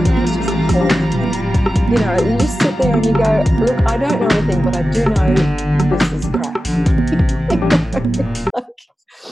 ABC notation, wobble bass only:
X:1
M:4/4
L:1/16
Q:"Swing 16ths" 1/4=141
K:Gm
V:1 name="Wobble bass" clef=bass
A,,,8- A,,,2 D,,,6- | D,,,6 z4 G,,,6 | G,,,2 z6 G,,,8- | G,,,8- G,,,2 G,,, z3 A,,,2- |
A,,,8- A,,,2 D,,,6 |]